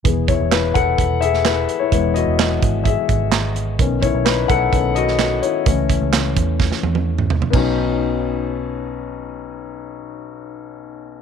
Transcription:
<<
  \new Staff \with { instrumentName = "Grand piano" } { \time 4/4 \key b \mixolydian \tempo 4 = 128 r8 <e' cis''>8 <e' b'>8 <a' fis''>4 <gis' e''>8 <e' b'>8. <e' cis''>16~ | <e' cis''>8 <fis' dis''>4. <gis' e''>4. r8 | r8 <e' cis''>8 <dis' b'>8 <a' fis''>4 <fis' dis''>4 <e' cis''>8~ | <e' cis''>4. r2 r8 |
<b cis' dis' fis'>1~ | <b cis' dis' fis'>1 | }
  \new Staff \with { instrumentName = "Grand piano" } { \time 4/4 \key b \mixolydian <e b gis'>1 | <e gis b>8 r2. r8 | <dis b cis'>2 <dis b cis'>8 r4. | <e a cis'>4. r2 r8 |
b,,1~ | b,,1 | }
  \new Staff \with { instrumentName = "Fingered electric bass" } { \clef bass \time 4/4 \key b \mixolydian e,,8. e,,8. e,,8 e,,4. r8 | e,,8. e,,8. gis,,8. r16 gis,,4. | b,,8. b,,8. b,,8 b,,4. r8 | cis,8. cis,8. e,8. r16 e,4. |
b,,1~ | b,,1 | }
  \new DrumStaff \with { instrumentName = "Drums" } \drummode { \time 4/4 <hh bd>8 <hh bd>8 <hc hh sn>8 <hh bd>8 <hh bd>8 hh16 sn16 <hc hh sn>8 hh8 | <hh bd>8 hh8 <hc hh sn>8 <hh bd>8 <hh bd>8 <hh bd>8 <hc hh sn>8 hh8 | <hh bd>8 <hh bd>8 <hc hh sn>8 <hh bd>8 <hh bd>8 hh16 sn16 <hc hh sn>8 hh8 | <hh bd>8 <hh bd>8 <hc hh sn>8 <hh bd>8 <bd sn>16 sn16 tommh16 tommh16 r16 toml16 tomfh16 tomfh16 |
<cymc bd>4 r4 r4 r4 | r4 r4 r4 r4 | }
>>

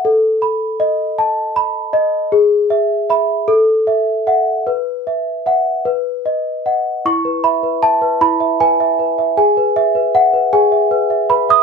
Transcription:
\new Staff \with { instrumentName = "Celesta" } { \time 6/8 \key e \major \tempo 4. = 52 << { r2. | r2. | r2. | cis'''8 b''8 a''8 b''8 gis''4 |
gis''8 e''8 fis''8 gis''4 b''16 dis'''16 | } \\ { a'8 b''8 dis''8 a''8 b''8 dis''8 | gis'8 e''8 <e'' b''>8 a'8 e''8 <e'' fis''>8 | b'8 e''8 <e'' fis''>8 b'8 dis''8 <dis'' fis''>8 | e'16 b'16 e''16 b'16 e''16 b'16 e'16 e''16 b'16 e''16 b'16 e''16 |
gis'16 b'8 b'16 e''16 b'16 gis'16 e''16 b'16 e''16 b'16 e''16 | } >> }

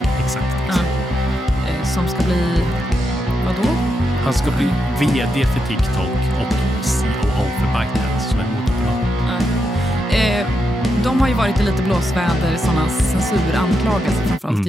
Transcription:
<<
  \new Staff \with { instrumentName = "Distorted electric guitar" } { \clef bass \time 4/4 \key c \lydian \tempo 4 = 83 <c g c'>8 <c g c'>16 <g c'>16 <c g c'>8 <c g c'>16 <g c'>8 <g c'>16 <c g c'>8 <c g c'>8 <c g c'>16 <g c'>16 | <b, fis b>8 <b, fis b>16 <fis b>16 <b, fis b>8 <b, fis b>16 <fis b>8 <fis b>16 <b, fis b>8 <b, fis b>8 <b, fis b>16 <fis b>16 | <c g c'>8 <c g c'>16 <g c'>16 <c g c'>8 <c g c'>16 <g c'>8 <g c'>16 <c g c'>8 <c g c'>8 <c g c'>16 <g c'>16 | <b, fis b>8 <b, fis b>16 <fis b>16 <b, fis b>8 <b, fis b>16 <fis b>8 <fis b>16 <b, fis b>8 <b, fis b>8 <b, fis b>16 <fis b>16 |
<c g c'>8 <c g c'>16 <g c'>16 <c g c'>8 <c g c'>16 <g c'>8 <g c'>16 <c g c'>8 <c g c'>8 <c g c'>16 <g c'>16 | }
  \new Staff \with { instrumentName = "Picked electric bass" } { \clef bass \time 4/4 \key c \lydian c,8 c,8 c,8 c,8 c,8 c,8 c,8 bes,,8 | b,,8 b,,8 b,,8 fis,,8 b,,8 b,,8 b,,8 b,,8 | c,8 c,8 c,8 c,8 c,8 c,8 c,8 a,8 | b,,8 b,,8 b,,8 fis,,8 b,,8 b,,8 b,,8 b,,8 |
c,8 c,8 c,8 c,8 c,8 c,8 c,8 bes,,8 | }
  \new DrumStaff \with { instrumentName = "Drums" } \drummode { \time 4/4 <hho bd>4 <hho sn>4 <hho bd>4 <hho sn>8 bd8 | <cymc bd>4 <hho sn>4 <hho bd>4 <hho sn>8 bd8 | <hho bd>4 <hho sn>4 <hho bd>4 <hho sn>8 bd8 | <hho bd>4 <hho sn>4 <hho bd>4 <hho sn>8 bd8 |
<bd sn>8 sn8 sn8 sn8 <bd sn>16 sn16 sn16 sn16 sn16 sn16 sn16 sn16 | }
>>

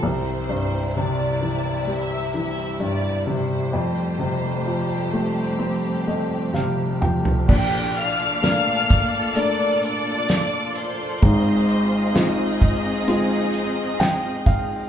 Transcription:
<<
  \new Staff \with { instrumentName = "Violin section" } { \time 4/4 \key bes \major \tempo 4 = 65 c''4 d''4 e''8 e''8 d''8 c''8~ | c''2.~ c''8 r8 | <g' g''>8 <f'' f'''>4. <d'' d'''>8 <d'' d'''>4 <c'' c'''>8~ | <c'' c'''>4. r2 r8 | }
  \new Staff \with { instrumentName = "String section" } { \time 4/4 \key bes \major << { <c' e'>1 | <f c' g'>1 | <bes, d' a' d''>1 | <c' ees' aes' ees''>1 | } \\ { g1 | a1 | f'1~ | f'1 | } >> }
  \new Staff \with { instrumentName = "Felt piano" } { \clef bass \time 4/4 \key bes \major c,8 g,8 c8 e8 g8 e8 g,8 c8 | f,8 c8 f8 a8 c'8 <a ees''>8 <c f''>8 <f g''>8 | <bes,, bes,>4 <a bes d'>4 <a bes d'>4 r4 | <aes,, aes,>4 <aes c' f'>4 <aes c' f'>4 g''8 f''8 | }
  \new DrumStaff \with { instrumentName = "Drums" } \drummode { \time 4/4 r4 r4 r4 r4 | r4 r4 r4 sn8 toml16 tomfh16 | <cymc bd>8 hh16 hh16 <hh sn>8 <hh bd>8 hh8 hh8 <hh sn>8 hh8 | <hh bd>8 hh8 <hh sn>8 <hh bd>8 hh8 hh8 <hh sn>8 <hh bd>8 | }
>>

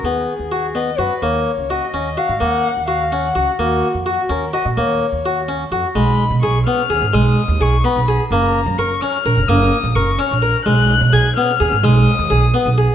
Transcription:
<<
  \new Staff \with { instrumentName = "Violin" } { \time 5/8 \key ces \lydian \tempo 4 = 127 aes'4. ees''8 ces''8 | des''4 ees''4 f''8 | ges''4 f''8 ges''8. r16 | ges'4 ges'8 bes'8 ees''8 |
des''4. r4 | b''4 des'''8 f'''4 | dis'''4 des'''8 b''8. r16 | bes''4 des'''8 f'''4 |
ees'''4 des'''8 f'''4 | fis'''4 gis'''8 f'''4 | dis'''2 r8 | }
  \new Staff \with { instrumentName = "Harpsichord" } { \time 5/8 \key ces \lydian ces'4 ges'8 ces'8 ges'8 | bes4 ges'8 des'8 ges'8 | bes4 ges'8 des'8 ges'8 | bes4 ges'8 des'8 ges'8 |
bes4 ges'8 des'8 ges'8 | gis4 gis'8 b8 gis'8 | gis4 gis'8 b8 gis'8 | bes4 bes'8 des'8 bes'8 |
bes4 bes'8 des'8 bes'8 | gis4 gis'8 b8 gis'8 | gis4 gis'8 b8 gis'8 | }
  \new Staff \with { instrumentName = "Upright bass" } { \clef bass \time 5/8 \key ces \lydian ees,8 r16 ees,4~ ees,16 ges,16 r16 | ees,8 r16 des,8 r16 ees,8 r16 aes,16 | ees,8 r16 ees,4~ ees,16 des,16 r16 | ees,8 r16 f,8 r16 ees,8 r16 bes,16 |
ees,8 r16 ees,4~ ees,16 f,16 r16 | b,,8. b,16 b,,8 r8 dis,16 gis,,16 | b,,8 r16 dis,16 b,,8 r16 b,,8 r16 | ges,,8. ges,16 ges,,8 r8 bes,,16 f,,16 |
ges,,8 r16 bes,,16 ges,,8 r16 bes,,8 r16 | b,,8. b,16 b,,8 r8 dis,16 gis,,16 | b,,8 r16 dis,16 b,,8 r16 b,,8 r16 | }
>>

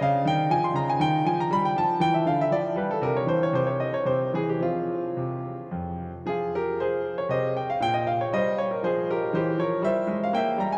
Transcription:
<<
  \new Staff \with { instrumentName = "Grand piano" } { \time 3/4 \key f \minor \tempo 4 = 118 f''8 g''8 aes''16 c'''16 bes''16 aes''16 g''8 aes''16 bes''16 | b''16 g''16 a''8 g''16 e''16 f''16 e''16 d''8 b'16 a'16 | bes'16 des''16 c''16 des''16 c''16 des''16 ees''16 des''16 c''8 aes'16 g'16 | f'2~ f'8 r8 |
<f' aes'>8 <g' bes'>8 <aes' c''>8. des''16 <c'' ees''>8 g''16 f''16 | g''16 ees''16 f''16 des''16 <c'' ees''>8 des''16 bes'16 <aes' c''>8 <g' bes'>8 | <g' c''>8 <bes' des''>8 <c'' e''>8. f''16 <e'' g''>8 bes''16 aes''16 | }
  \new Staff \with { instrumentName = "Grand piano" } { \clef bass \time 3/4 \key f \minor des8 ees8 f8 des8 ees8 f8 | g8 f8 e8 d8 f8 g8 | c8 e8 c4 c8 e8 | <f c'>4 c4 f,4 |
f2 c4 | bes,4 g4 f4 | e8 f8 g8 aes8 bes8 g8 | }
>>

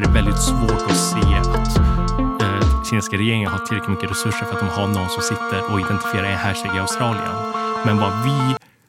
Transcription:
<<
  \new Staff \with { instrumentName = "Analog synth pad" } { \time 4/4 \key bes \minor \tempo 4 = 140 << { <a' c'''>1~ | <a' c'''>2 r2 | <bes' des'''>1~ | <bes' des'''>1 |
<a' c'''>1 | } \\ { f''1~ | f''2 r2 | f''1~ | f''1~ |
f''1 | } >> }
  \new Staff \with { instrumentName = "Clean electric guitar" } { \time 4/4 \key bes \minor a8 a4 a8 a8 a4 a'8 | a8 a4 a2~ a8 | bes8 bes4 bes8 bes8 bes4 bes'8 | bes8 bes4 bes8 bes8 bes4 bes'8 |
a8 a4 a8 a8 a4 a'8 | }
  \new Staff \with { instrumentName = "Synth pluck" } { \clef bass \time 4/4 \key bes \minor f8 f8 c'8 f'8 f8 f8 f'8 a8 | f8 f8 c'8 f'2~ f'8 | r1 | r1 |
r1 | }
  \new Staff \with { instrumentName = "808-style bass" } { \clef bass \time 4/4 \key bes \minor f,,4.~ f,,16 r4 f,,4~ f,,16 | f,,8 ees,,8. r2 r8. | r1 | r1 |
r1 | }
  \new DrumStaff \with { instrumentName = "Drums" } \drummode { \time 4/4 <hh bd>8. hh16 r8 <hh ss>16 hh16 <hc sn>8. <hh bd>16 r16 hh16 ss16 hh16 | <hh bd>8. hh16 r8 <hh ss>8 <bd sn>4 r4 | r4 r4 r4 r4 | r4 r4 r4 r4 |
r4 r4 r4 r4 | }
>>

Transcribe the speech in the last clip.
det väldigt svårt att se att eh, kinesiska regeringen har tillräckligt mycket resurser för att de har någon som sitter och identifierar en hashtag i Australien. Men vad vi